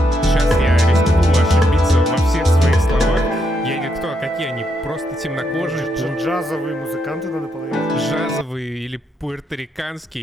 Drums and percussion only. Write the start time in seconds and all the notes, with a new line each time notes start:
0.12 shaker
0.23 open hi-hat, low conga, shaker
0.40 open hi-hat, shaker
0.51 kick, cross-stick, open hi-hat, shaker
0.79 open hi-hat, shaker
0.94 high conga, shaker
1.06 kick, open hi-hat, high conga, shaker
1.22 open hi-hat, muted conga, shaker
1.34 open hi-hat, low conga, shaker
1.50 open hi-hat, muted conga, high conga, shaker
1.62 kick, cross-stick, open hi-hat, shaker
1.78 high conga, shaker
1.90 open hi-hat, muted conga, high conga, shaker
2.06 open hi-hat, shaker
2.17 kick, open hi-hat, shaker
2.34 shaker
2.45 open hi-hat, shaker
2.62 open hi-hat, low conga, shaker
2.73 kick, cross-stick, open hi-hat, shaker
2.89 cross-stick
3.01 cross-stick, open hi-hat, shaker
3.17 cross-stick, shaker